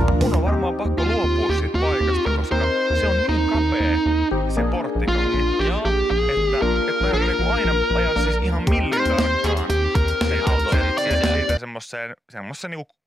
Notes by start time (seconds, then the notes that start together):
Already playing: A#1 F3 A#3 D4 F4 A#4
0.08 floor tom
0.21 D2, floor tom, open hi-hat
0.34 closed hi-hat, floor tom
0.47 D#2 C4 D#4 G4
0.85 D#2
0.98 D#2 F4
1.24 D#2
1.49 D#2 G4
1.75 D#2 G4
2.01 D#2
2.26 D2 A#4
2.52 D#2 C4 D#4 A#4 C5
2.90 D#2
3.03 D#2
3.29 D#2 D#4
3.54 D#2
3.80 D#2
4.06 D#2
4.31 G#1 C4 D#4 G4
4.57 A#1 A#3 D4 G#4
4.95 A#1
5.08 A#1 F4
5.34 A#1
5.59 A#1 G4
5.85 A#1 G4
6.11 A#1 G#4
6.36 G#1
6.50 G4
6.62 A#1 A#3 D4 F4 A#4
7.00 A#1
7.13 A#1 A#4
7.39 A#1
7.65 A#1
7.90 A#1
8.16 A#1 A#3 D4 A#4
8.41 D2
8.67 D#2 C4 D#4 G4, kick, closed hi-hat
8.93 C5, closed hi-hat
9.06 D#2, closed hi-hat
9.18 D#2, snare, closed hi-hat
9.44 D#2 G#4, closed hi-hat
9.57 closed hi-hat
9.70 D#2 G4, closed hi-hat
9.95 D#2 A#4, kick, closed hi-hat
10.08 closed hi-hat
10.21 D#2, snare, closed hi-hat
10.47 D2 A#4, kick, closed hi-hat
10.59 closed hi-hat
10.72 D#2 C4 D#4 G4 C5, kick, closed hi-hat
10.98 D5, closed hi-hat
11.11 D#2, closed hi-hat
11.24 D#2, snare, closed hi-hat
11.49 D#2, closed hi-hat